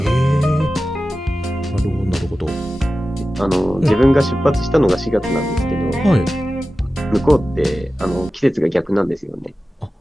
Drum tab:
HH |x-x-x-x-x-x-x-o-|x-x-x-x-x-x-x-o-|x-x-x-x-x-x-x-o-|
SD |----o----o--o---|---oo-------o---|----o----o--o---|
BD |o------o--o-----|o------o--o-----|o------o--o-----|